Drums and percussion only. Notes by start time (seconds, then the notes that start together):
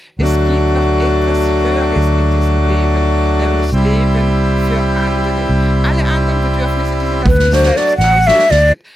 7.26 kick
7.39 snare
7.52 snare
7.63 snare
7.76 snare
8.00 snare
8.28 snare
8.39 snare
8.51 snare